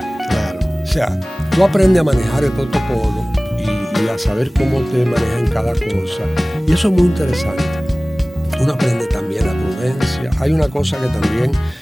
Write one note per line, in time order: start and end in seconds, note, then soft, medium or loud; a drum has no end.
0.00 1.78 A#3 medium
0.00 0.31 C#4 medium
0.00 1.78 C#4 medium
0.00 0.31 D#4 medium
0.00 1.79 F4 medium
0.00 1.79 F#4 medium
0.00 0.31 C#5 medium
0.00 0.18 G#5 medium
0.00 closed hi-hat medium
0.20 0.32 F#5 medium
0.30 0.45 D#2 loud
0.30 0.50 A#3 medium
0.30 0.50 C#4 medium
0.30 0.51 F#4 medium
0.30 1.50 D#5 loud
0.30 snare loud
0.30 closed hi-hat medium
0.30 tambourine loud
0.61 0.86 D#2 medium
0.61 kick medium
0.61 closed hi-hat medium
0.92 kick medium
0.92 closed hi-hat medium
1.08 1.20 F#2 medium
1.21 1.52 F#3 medium
1.21 1.52 C#4 medium
1.21 1.52 D#4 medium
1.21 1.52 C#5 medium
1.21 closed hi-hat medium
1.39 1.64 D#2 loud
1.52 1.71 A#3 medium
1.52 1.72 C#4 loud
1.52 1.72 F#4 loud
1.52 snare loud
1.52 closed hi-hat medium
1.52 tambourine loud
1.69 1.80 D#3 loud
1.82 1.96 B1 loud
1.82 1.98 G#3 medium
1.82 2.12 A#3 medium
1.82 2.13 C#4 medium
1.82 1.98 D#4 medium
1.82 2.13 F4 medium
1.82 1.98 F#4 medium
1.82 2.13 F#4 medium
1.82 1.98 G#4 medium
1.82 kick medium
1.82 closed hi-hat medium
2.12 2.63 A#1 loud
2.12 4.51 G#3 medium
2.12 4.52 A#3 medium
2.12 2.74 C#4 medium
2.12 4.52 D4 medium
2.12 4.53 F4 medium
2.12 2.74 G#4 medium
2.12 2.74 C#5 loud
2.12 kick loud
2.12 closed hi-hat medium
2.43 closed hi-hat medium
2.73 2.99 A#1 loud
2.73 2.93 F3 medium
2.73 2.93 C#4 medium
2.73 2.93 D4 medium
2.73 2.93 G#4 medium
2.73 3.34 G#5 loud
2.73 snare loud
2.73 closed hi-hat medium
2.73 tambourine medium
3.04 3.43 A#1 medium
3.04 kick medium
3.04 closed hi-hat medium
3.34 3.65 D5 loud
3.34 kick medium
3.34 closed hi-hat medium
3.51 3.76 A#1 medium
3.64 3.95 D4 medium
3.64 3.95 G#4 medium
3.64 3.95 D5 medium
3.64 3.96 D5 medium
3.64 closed hi-hat medium
3.95 4.14 F3 medium
3.95 4.14 C#4 medium
3.95 4.14 D4 medium
3.95 4.15 G#4 medium
3.95 snare loud
3.95 closed hi-hat medium
3.95 tambourine loud
3.99 4.26 A#4 loud
4.24 4.41 C#4 medium
4.24 4.40 D4 medium
4.24 4.41 G#4 medium
4.24 4.41 C#5 medium
4.24 kick medium
4.24 closed hi-hat medium
4.55 4.81 D#2 medium
4.55 6.94 F#3 medium
4.55 6.94 A#3 medium
4.55 6.95 C#4 medium
4.55 5.17 C#4 medium
4.55 5.16 D#4 medium
4.55 5.17 C#5 medium
4.55 6.95 F5 medium
4.55 kick loud
4.55 crash loud
4.60 4.74 D#4 medium
4.77 5.04 F#4 medium
4.86 closed hi-hat medium
5.06 5.18 G#4 medium
5.16 5.30 D#2 medium
5.16 5.35 A#3 medium
5.16 5.36 C#4 medium
5.16 5.36 F#4 medium
5.16 snare loud
5.16 closed hi-hat medium
5.16 tambourine medium
5.21 5.34 A#4 medium
5.37 5.48 G#4 medium
5.47 5.72 D#2 medium
5.47 kick medium
5.47 closed hi-hat medium
5.51 5.78 A#4 medium
5.77 kick medium
5.77 closed hi-hat medium
5.81 6.97 A#4 medium
5.93 6.05 F#2 medium
6.07 6.38 C#4 medium
6.07 6.38 D#4 medium
6.07 6.38 F#4 medium
6.07 6.38 C#5 medium
6.07 closed hi-hat medium
6.24 6.49 D#2 medium
6.37 6.56 A#3 medium
6.37 6.57 C#4 medium
6.37 6.57 F#4 medium
6.37 snare loud
6.37 closed hi-hat medium
6.37 tambourine loud
6.54 6.65 D#3 loud
6.68 6.81 D#2 medium
6.68 6.85 C#4 medium
6.68 6.84 D#4 medium
6.68 6.85 F#4 medium
6.68 6.85 C#5 medium
6.68 kick medium
6.68 closed hi-hat medium
6.96 7.48 D#2 loud
6.96 9.36 F#3 medium
6.96 9.36 A#3 medium
6.96 9.37 C#4 medium
6.96 7.59 C#4 medium
6.96 7.59 D#4 medium
6.96 9.37 F4 medium
6.96 7.59 C#5 medium
6.96 kick loud
6.96 closed hi-hat medium
7.29 closed hi-hat medium
7.33 8.48 C#5 medium
7.58 7.84 D#2 medium
7.58 7.77 A#3 medium
7.58 7.78 C#4 medium
7.58 7.78 F#4 medium
7.58 snare medium
7.58 closed hi-hat medium
7.58 tambourine loud
7.89 8.28 D#2 medium
7.89 kick medium
7.89 closed hi-hat medium
8.19 kick medium
8.19 closed hi-hat medium
8.36 8.61 D#2 medium
8.49 8.80 F#3 medium
8.49 8.80 C#4 medium
8.49 8.80 D#4 medium
8.49 8.80 C#5 medium
8.49 closed hi-hat medium
8.53 8.81 D#5 medium
8.79 8.99 A#3 medium
8.79 8.99 C#4 medium
8.79 9.00 F#4 medium
8.79 snare loud
8.79 closed hi-hat medium
8.79 tambourine loud
8.83 8.98 C#5 medium
9.00 9.41 A#4 medium
9.10 9.27 C#4 medium
9.10 9.26 D#4 medium
9.10 9.27 F#4 medium
9.10 9.27 C#5 medium
9.10 kick medium
9.10 closed hi-hat medium
9.39 9.66 D#2 loud
9.39 11.75 F#3 medium
9.39 11.75 A#3 medium
9.39 10.02 C#4 medium
9.39 11.75 C#4 medium
9.39 10.01 D#4 medium
9.39 10.02 C#5 medium
9.39 11.75 F5 medium
9.39 kick loud
9.39 closed hi-hat medium
9.45 9.72 F#4 medium
9.71 closed hi-hat medium
10.00 10.15 D#2 medium
10.00 10.20 A#3 medium
10.00 10.21 C#4 medium
10.00 10.21 F#4 medium
10.00 snare loud
10.00 closed hi-hat medium
10.00 tambourine medium
10.32 10.57 D#2 medium
10.32 kick medium
10.32 closed hi-hat medium
10.62 kick medium
10.62 closed hi-hat medium
10.79 10.90 F#2 medium
10.92 11.23 D#4 medium
10.92 11.23 F#4 medium
10.92 11.23 D#5 loud
10.92 closed hi-hat medium
11.09 11.34 D#2 medium
11.22 11.42 A#3 medium
11.22 11.42 C#4 loud
11.22 11.43 F#4 medium
11.22 snare loud
11.22 closed hi-hat medium
11.22 tambourine loud
11.40 11.51 D#3 loud
11.52 11.67 D#2 medium
11.52 11.69 G#3 medium
11.52 11.68 D#4 medium
11.52 11.69 F#4 medium
11.52 11.69 G#4 medium
11.52 kick medium
11.52 closed hi-hat medium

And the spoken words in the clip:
Claro. O sea, tú aprendes a manejar el protocolo y, a saber cómo te manejas en cada cosa. Y eso es muy interesante. Uno aprende también la prudencia. Hay una cosa que también,